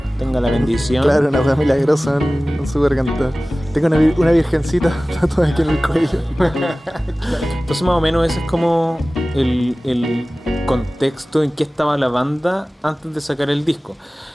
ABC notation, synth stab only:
X:1
M:4/4
L:1/8
Q:"Swing 16ths" 1/4=69
K:F#
V:1 name="Synth stab"
z [B,DG] z [B,DG] z [A,DF] z [A,DF] | z [A,CF] z [A,CF] z [CEG] z [CEG] | z [B,DG] z [B,DG] z [A,DF] z [A,DF] | [A,CF] z6 z |]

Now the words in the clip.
tenga la bendición. Claro, una cosa milagrosa en, en su garganta. Tengo una, vir- una virgencita tatuada aquí en el cuello. Entonces más o menos ese es como el, el contexto en que estaba la banda antes de sacar el disco.